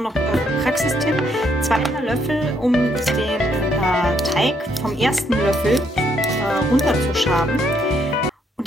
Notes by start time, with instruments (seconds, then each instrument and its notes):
0.15 upright bass D2, steel-string acoustic guitar D3 A3 C4 F#4 A4, fiddle E4, electric slide guitar D5
0.37 fiddle C4, electric slide guitar B4
0.46 steel-string acoustic guitar D3 A3 C4 F#4 A4, fiddle D4, electric slide guitar C5
0.68 fiddle E4, electric slide guitar D5
0.80 upright bass A1, steel-string acoustic guitar D3 A3 C4 F#4 A4, fiddle F#4, electric slide guitar E5
0.91 fiddle D4, electric slide guitar C5
1.01 upright piano C4 D4 E4 F#4, fiddle E4, electric slide guitar D5
1.12 steel-string acoustic guitar D3 A3 C4 F#4 A4, fiddle D4, electric slide guitar C5
1.21 fiddle C4, electric slide guitar B4
1.34 fiddle B3, electric slide guitar A4
1.43 upright bass D2, steel-string acoustic guitar D3 A3 C4 F#4 A4, fiddle D4, electric slide guitar C5
1.76 steel-string acoustic guitar D3 A3 C4 F#4 A4
2.09 upright bass A1, steel-string acoustic guitar D3 A3 C4 F#4 A4, upright piano C4 D4 E4 F#4
2.41 steel-string acoustic guitar D3 A3 C4 F#4 A4
2.73 upright bass D2, steel-string acoustic guitar D3 A3 C4 F#4 A4, fiddle E4, electric slide guitar D5
2.94 fiddle C4, electric slide guitar B4
3.06 steel-string acoustic guitar D3 A3 C4 F#4 A4, fiddle D4, electric slide guitar C5
3.27 fiddle E4, electric slide guitar D5
3.38 upright bass A1, steel-string acoustic guitar D3 A3 C4 F#4 A4, fiddle F#4, electric slide guitar E5
3.50 fiddle D4, electric slide guitar C5
3.59 upright piano C4 D4 E4 F#4, fiddle E4, electric slide guitar D5
3.71 steel-string acoustic guitar D3 A3 C4 F#4 A4, fiddle E4, electric slide guitar D5
3.83 fiddle A4, electric slide guitar F#5
3.93 fiddle F#4, electric slide guitar E5
4.03 upright bass D2, steel-string acoustic guitar D3 A3 C4 F#4 A4, fiddle E4, electric slide guitar D5
4.24 upright piano C4 D4 E4 F#4
4.35 steel-string acoustic guitar D3 A3 C4 F#4 A4
4.67 upright bass A1, steel-string acoustic guitar D3 A3 C4 F#4 A4
5.00 steel-string acoustic guitar D3 A3 C4 F#4 A4, upright piano C4 D4 E4 F#4
5.32 upright bass D2, steel-string acoustic guitar D3 A3 C4 F#4 A4, fiddle E4, electric slide guitar D5, kick, open hi-hat
5.64 steel-string acoustic guitar D3 A3 C4 F#4 A4, closed hi-hat
5.84 open hi-hat
5.96 upright bass A1, steel-string acoustic guitar D3 A3 C4 F#4 A4, upright piano C4 D4 E4 F#4, fiddle A4, electric slide guitar F#5, kick, open hi-hat
6.18 fiddle F#4, electric slide guitar E5
6.29 steel-string acoustic guitar D3 A3 C4 F#4 A4, cross-stick, closed hi-hat
6.50 fiddle D4, electric slide guitar C5, open hi-hat
6.61 upright bass D2, steel-string acoustic guitar D3 A3 C4 F#4 A4, kick, open hi-hat
6.81 upright piano C4 D4 E4 F#4, fiddle E4, electric slide guitar D5
6.93 steel-string acoustic guitar D3 A3 C4 F#4 A4, fiddle C4, electric slide guitar B4, closed hi-hat
7.14 fiddle B3, upright piano C4 D4 E4 F#4, electric slide guitar A4
7.25 upright bass A1, steel-string acoustic guitar D3 A3 C4 F#4 A4, fiddle C4, electric slide guitar B4, kick, open hi-hat
7.48 fiddle D4, electric slide guitar C5
7.57 steel-string acoustic guitar D3 A3 C4 F#4 A4, fiddle E4, electric slide guitar D5, cross-stick, closed hi-hat
7.80 upright piano C4 D4 E4 F#4
7.90 upright bass D2, steel-string acoustic guitar D3 A3 C4 F#4 A4, kick, open hi-hat
8.13 pedal steel guitar B4
8.22 steel-string acoustic guitar D3 A3 C4 F#4 A4, upright piano C4 D4 E4 F#4, closed hi-hat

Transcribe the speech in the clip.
noch äh, Praxistipp. Zweiter Löffel, um den äh, Teig vom ersten Löffel äh, runterzuschaben. Und